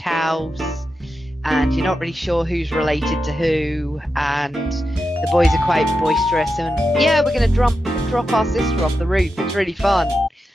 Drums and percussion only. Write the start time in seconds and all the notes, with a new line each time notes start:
4.96 kick, open hi-hat
5.26 closed hi-hat
5.44 kick, ride
5.87 closed hi-hat
6.05 open hi-hat
6.17 kick, open hi-hat
6.47 closed hi-hat
6.77 kick, open hi-hat
7.07 closed hi-hat
7.26 open hi-hat
7.38 kick, open hi-hat
7.67 closed hi-hat
7.86 open hi-hat
7.98 kick, open hi-hat
8.28 closed hi-hat
8.58 kick, open hi-hat
8.77 snare
8.89 closed hi-hat
9.19 kick, open hi-hat
9.49 closed hi-hat
9.79 kick, open hi-hat
10.10 closed hi-hat